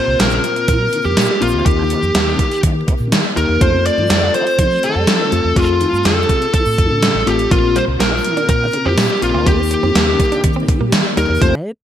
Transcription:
Already playing: fm electric piano A#2 A#3 C4 F4 A#4, lead electric guitar C5
0.08 fingered electric bass C2
0.20 fingered electric bass A#1, lead electric guitar A#4, snare, closed hi-hat
0.44 closed hi-hat
0.56 closed hi-hat
0.68 fingered electric bass A#2, lead electric guitar A#4, kick, closed hi-hat
0.93 closed hi-hat
1.05 fingered electric bass F2, lead electric guitar G4
1.17 fingered electric bass A#2, snare, closed hi-hat
1.41 fingered electric bass A#1, fm electric piano A#3 C4 F4 A#4, lead electric guitar F4, closed hi-hat
1.54 fingered electric bass D2
1.65 fingered electric bass D#2, fm electric piano D#3 A#3 D#4 G4 A#4, lead electric guitar G4, kick, closed hi-hat
1.90 closed hi-hat
2.03 fingered electric bass F2
2.15 fingered electric bass D#2, snare, closed hi-hat
2.39 kick, closed hi-hat
2.51 closed hi-hat
2.63 fingered electric bass D#3, kick, closed hi-hat
2.88 kick, closed hi-hat
3.00 fingered electric bass A#2
3.12 fingered electric bass D#3, snare, closed hi-hat
3.36 fingered electric bass D#2, fm electric piano A#3 D#4 G4 A#4, lead electric guitar A#4, closed hi-hat
3.49 fingered electric bass E2
3.60 fingered electric bass F2, fm electric piano A3 C4 F4 A4, lead electric guitar C5, kick, closed hi-hat
3.86 lead electric guitar D5, closed hi-hat
3.98 fingered electric bass G2
4.10 fingered electric bass F2, lead electric guitar D5, snare, closed hi-hat
4.34 lead electric guitar C5, closed hi-hat
4.47 closed hi-hat
4.59 fingered electric bass F3, lead electric guitar C5, kick, closed hi-hat
4.83 lead electric guitar A4, closed hi-hat
4.96 fingered electric bass F2
5.07 fingered electric bass F3, snare, closed hi-hat
5.31 fingered electric bass F2, fm electric piano A3 C4 F4 A4, closed hi-hat
5.44 fingered electric bass E2
5.55 fingered electric bass F2, fm electric piano A3 C4 F4 G#4, lead electric guitar F4, kick, closed hi-hat
5.62 fm electric piano A4
5.81 closed hi-hat
5.93 fingered electric bass G2
6.05 fingered electric bass F2, lead electric guitar A4, snare, closed hi-hat
6.29 kick, closed hi-hat
6.42 closed hi-hat
6.54 lead electric guitar A4, kick, closed hi-hat
6.66 fingered electric bass A2
6.78 fingered electric bass F2, kick, closed hi-hat
6.90 fingered electric bass A2
7.03 snare, closed hi-hat
7.15 fingered electric bass A1
7.26 fingered electric bass A1, fm electric piano A3 C4 F4 A4, lead electric guitar G4, closed hi-hat
7.39 closed hi-hat
7.51 fingered electric bass A#1, fm electric piano A#2 A#3 C4 F4 A#4, clean electric guitar F3, lead electric guitar F4, kick, closed hi-hat
7.76 clean electric guitar G3, lead electric guitar C5, closed hi-hat
7.88 fingered electric bass C2, muted clean electric guitar stroke
8.00 fingered electric bass A#1, clean electric guitar A#3, lead electric guitar A#4, snare, closed hi-hat
8.13 muted clean electric guitar stroke
8.24 closed hi-hat
8.37 clean electric guitar D4, closed hi-hat
8.49 fingered electric bass A#2, clean electric guitar C4, lead electric guitar A#4, kick, closed hi-hat
8.73 muted clean electric guitar stroke, closed hi-hat
8.86 fingered electric bass F2, clean electric guitar C4, lead electric guitar G4
8.98 fingered electric bass A#2, clean electric guitar A#3, snare, closed hi-hat
9.10 muted clean electric guitar stroke
9.21 fingered electric bass A#1, fm electric piano A#3 C4 F4 A#4, lead electric guitar F4, closed hi-hat
9.34 fingered electric bass D2, clean electric guitar C4
9.46 fingered electric bass D#2, fm electric piano D#3 A#3 D#4 G4 A#4, clean electric guitar D#4, lead electric guitar G4, kick, closed hi-hat
9.71 muted clean electric guitar stroke, closed hi-hat
9.83 fingered electric bass F2, clean electric guitar C4
9.95 fingered electric bass D#2, clean electric guitar A#3, snare, closed hi-hat
10.20 muted clean electric guitar stroke, kick, closed hi-hat
10.32 clean electric guitar D4, closed hi-hat
10.44 fingered electric bass D#3, kick, closed hi-hat
10.56 clean electric guitar C4
10.68 muted clean electric guitar stroke, kick, closed hi-hat
10.80 fingered electric bass A#2, clean electric guitar A#3
10.92 fingered electric bass D#3, snare, closed hi-hat
11.17 fingered electric bass D#2, clean electric guitar G3, fm electric piano A#3 D#4 G4 A#4, lead electric guitar A#4, closed hi-hat
11.29 fingered electric bass E2
11.41 fingered electric bass F2, clean electric guitar F3, fm electric piano A3 C4 F4 A4, lead electric guitar C5, kick, closed hi-hat

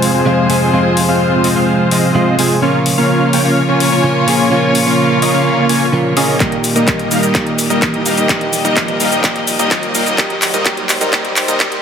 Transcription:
Already playing: string section F2 F3 G#4 C5, clean electric guitar C3 F3 G#3 F4, supersaw synth G#3 C4 F4 C5 G#5, riser
0.02 open hi-hat
0.14 supersaw synth G#3 C4 F4 C5 G#5
0.25 clean electric guitar C3 F3 G#3 F4
0.49 clean electric guitar C3 F3 G#3 G#4, open hi-hat
0.72 clean electric guitar C3 F3 G#3 F4, supersaw synth G#3 C4 F4 C5 G#5
0.97 open hi-hat
1.09 supersaw synth G#3 C4 F4 C5 F5
1.44 supersaw synth G#3 C4 F4 C5 D#5, open hi-hat
1.56 supersaw synth G#3 C4 F4 C5 F5
1.91 supersaw synth G#3 C4 F4 C5 D#5, open hi-hat
2.14 clean electric guitar C3 F3 G#3 F4
2.38 clean electric guitar C3 F3 G#3 G#4, supersaw synth G#3 C4 F4 C5 G#5, open hi-hat
2.61 string section A#2 A#3 F4 C#5, clean electric guitar C#3 F3 A#3 F4, supersaw synth A#3 C#4 F4 C#5 F5
2.86 open hi-hat
2.98 supersaw synth A#3 C#4 F4 C#5 F5
3.33 supersaw synth A#3 C#4 F4 C#5 G5, open hi-hat
3.45 supersaw synth A#3 C#4 F4 C#5 F5
3.69 supersaw synth A#3 C#4 F4 C#5 G#5
3.80 open hi-hat
3.92 supersaw synth A#3 C#4 F4 C#5 G#5
4.03 clean electric guitar C#3 F3 A#3 F4
4.27 clean electric guitar C#3 F3 A#3 G#4, open hi-hat
4.50 clean electric guitar C#3 F3 A#3 F4, supersaw synth A#3 C#4 F4 C#5 G#5
4.75 open hi-hat
4.87 supersaw synth A#3 C#4 F4 C#5 F5
5.22 supersaw synth A#3 C#4 F4 C#5 D#5, open hi-hat
5.34 supersaw synth A#3 C#4 F4 C#5 F5
5.69 supersaw synth A#3 C#4 F4 C#5 G#5, open hi-hat
5.92 clean electric guitar C#3 F3 A#3 F4
6.16 clean electric guitar C#3 F3 A#3 G#4, supersaw synth A#3 C#4 F4 C#5 D#5, open hi-hat
6.39 clean electric guitar A#2 D#3 G3 A#3 G4, supersaw synth G3 A#3 D#4 A#4, string section G4 D#5, kick, clap, closed hi-hat, shaker
6.52 closed hi-hat
6.64 open hi-hat, shaker
6.76 supersaw synth G3 A#3 D#4 A#4 D#5, closed hi-hat, shaker
6.88 kick, clap, closed hi-hat, shaker
6.99 closed hi-hat
7.11 supersaw synth G3 A#3 D#4 A#4 F5, open hi-hat, shaker
7.23 supersaw synth G3 A#3 D#4 A#4 D#5, closed hi-hat, shaker
7.34 clean electric guitar A#2 D#3 G3 A#3 G4, supersaw synth A#3 D#4 A#4 D#5, kick, clap, closed hi-hat, shaker
7.47 closed hi-hat
7.58 open hi-hat, shaker
7.70 supersaw synth G3 A#3 D#4 A#4 D#5, closed hi-hat, shaker
7.82 kick, clap, closed hi-hat, shaker
7.94 closed hi-hat
8.06 supersaw synth G3 A#3 D#4 A#4 F5, open hi-hat, shaker
8.17 supersaw synth G3 A#3 D#4 A#4 D#5, closed hi-hat, shaker
8.28 clean electric guitar A#2 D#3 G3 A#3 G4, kick, clap, closed hi-hat, shaker
8.41 closed hi-hat
8.53 open hi-hat, shaker
8.65 supersaw synth G3 A#3 D#4 A#4 D#5, closed hi-hat, shaker
8.77 kick, clap, closed hi-hat, shaker
8.88 closed hi-hat
9.00 supersaw synth G3 A#3 D#4 A#4 F5, open hi-hat, shaker
9.12 supersaw synth G3 A#3 D#4 A#4 D#5, closed hi-hat, shaker
9.23 clean electric guitar A#2 D#3 G3 A#3 G4, supersaw synth G3 A#3 D#4 D#5, kick, clap, closed hi-hat, shaker
9.36 closed hi-hat
9.47 open hi-hat, shaker
9.59 supersaw synth G3 A#3 D#4 A#4 D#5, closed hi-hat, shaker
9.71 kick, clap, closed hi-hat, shaker
9.83 closed hi-hat
9.95 supersaw synth G3 A#3 D#4 A#4 F5, open hi-hat, shaker
10.06 supersaw synth G3 A#3 D#4 A#4 D#5, closed hi-hat, shaker
10.17 string section G#2 C5, clean electric guitar A#2 D#3 G3 A#3 G4, supersaw synth G3 A#3 D#4 A#4 D#5, kick, clap, closed hi-hat, shaker
10.30 closed hi-hat
10.42 clap, open hi-hat, shaker
10.54 supersaw synth G3 A#3 D#4 A#4 D#5, closed hi-hat, shaker
10.64 clean electric guitar A#2 D#3 G3 A#3 G4, supersaw synth A#3 D#4 A#4 D#5, kick, clap, closed hi-hat, shaker
10.77 closed hi-hat
10.89 clap, open hi-hat, shaker
11.01 supersaw synth G3 A#3 D#4 A#4 D#5, closed hi-hat, shaker
11.12 clean electric guitar A#2 D#3 G3 A#3 G4, supersaw synth A#3 D#4 A#4, kick, clap, closed hi-hat, shaker
11.25 closed hi-hat
11.36 clap, open hi-hat, shaker
11.48 supersaw synth G3 A#3 D#4 A#4 D#5, closed hi-hat, shaker
11.59 clean electric guitar A#2 D#3 G3 A#3 G4, supersaw synth G3 A#3 D#4 D#5, kick, clap, closed hi-hat, shaker
11.72 closed hi-hat

